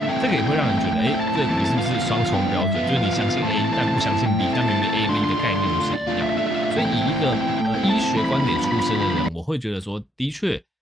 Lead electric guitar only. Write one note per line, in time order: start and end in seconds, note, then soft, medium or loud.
0.03 0.10 E5 medium
0.09 0.16 G5 loud
0.17 0.23 G5 medium
0.24 0.31 G5 medium
0.32 0.39 G5 medium
0.39 0.47 G5 medium
0.47 0.54 G5 medium
0.55 0.63 G5 medium
0.63 0.70 G5 loud
0.70 0.78 G5 medium
0.78 0.85 G5 medium
0.85 0.92 G5 medium
0.93 1.00 G5 medium
1.00 1.07 G5 medium
1.08 1.15 G5 medium
1.15 1.20 G5 medium
1.20 1.28 A5 loud
1.28 1.35 A5 medium
1.36 1.41 A5 medium
1.42 1.49 A5 medium
1.49 1.57 A5 medium
1.58 1.65 A5 medium
1.65 1.72 A5 medium
1.78 1.86 F5 loud
1.86 1.94 F5 medium
1.95 2.02 F5 loud
2.02 2.10 F5 medium
2.10 2.17 F5 loud
2.17 2.25 F5 medium
2.26 2.34 F5 medium
2.33 2.61 G5 loud
2.61 2.87 E5 loud
2.89 2.97 F5 loud
2.97 3.05 F5 medium
3.06 3.13 F5 loud
3.13 3.21 F5 medium
3.22 3.29 F5 medium
3.29 3.38 F5 medium
3.38 3.46 F5 medium
3.43 3.50 A5 loud
3.51 3.58 A5 medium
3.58 3.65 A5 medium
3.65 3.73 A5 medium
3.73 3.81 A5 loud
3.81 3.88 A5 medium
3.88 3.96 A5 medium
3.98 4.26 A5 loud
4.26 4.53 G5 loud
4.54 4.61 A5 loud
4.61 4.69 A5 medium
4.69 4.75 A5 loud
4.76 4.82 A5 medium
4.83 4.90 A5 loud
4.90 4.97 A5 medium
4.98 5.05 A5 medium
5.05 5.12 A5 medium
5.09 5.17 C6 loud
5.17 5.24 C6 medium
5.24 5.31 C6 loud
5.32 5.40 C6 medium
5.40 5.48 C6 loud
5.48 5.56 C6 medium
5.56 5.64 C6 medium
5.64 5.94 C6 loud
5.93 6.22 D5 loud
6.22 6.29 E5 loud
6.29 6.37 E5 medium
6.38 6.46 E5 loud
6.47 6.55 E5 medium
6.55 6.64 E5 loud
6.64 6.71 E5 medium
6.72 6.80 E5 medium
6.77 6.85 G5 loud
6.85 6.93 G5 medium
6.93 7.01 G5 loud
7.02 7.09 G5 medium
7.09 7.16 G5 medium
7.17 7.23 G5 medium
7.24 7.32 G5 medium
7.33 7.41 G5 loud
7.41 7.49 G5 medium
7.50 7.58 G5 medium
7.58 7.65 G5 medium
7.66 7.74 G5 medium
7.75 7.83 G5 medium
7.84 7.89 G5 medium
7.89 8.18 A5 loud
8.17 8.25 B5 loud
8.25 8.32 B5 medium
8.33 8.40 B5 medium
8.40 8.48 B5 medium
8.49 8.56 B5 medium
8.56 8.64 B5 medium
8.64 8.71 B5 medium
8.72 8.79 B5 medium
8.80 8.87 B5 medium
8.87 8.95 B5 medium
8.96 9.02 B5 medium
9.03 9.10 B5 medium
9.10 9.18 B5 medium
9.18 9.26 B5 medium